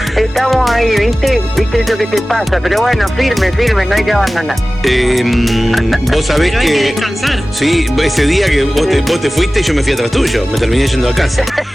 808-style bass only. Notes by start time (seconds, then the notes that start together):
0.07 A1
0.53 G#1
0.97 A1
1.27 A1
1.73 G#1
2.47 B1
2.93 C#2
3.38 D#2
3.67 B1
4.13 B1
4.57 E1
4.87 F#1
5.33 E1
5.77 F#1
6.07 F#1
6.53 E1
7.27 G#1
7.73 A1
8.17 B1
8.47 G#1
8.93 B1
9.37 G#1
9.67 A1
10.13 G#1
10.57 A1
10.87 A1
11.33 G#1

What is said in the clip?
estamos ahí, ¿viste? ¿Viste eso que te pasa? Pero bueno, firme, firme, no hay que abandonar. Eh, vos sabés Pero hay que... que descansar. Sí, ese día que vos te, vos te fuiste, yo me fui atrás tuyo, me terminé yendo a casa.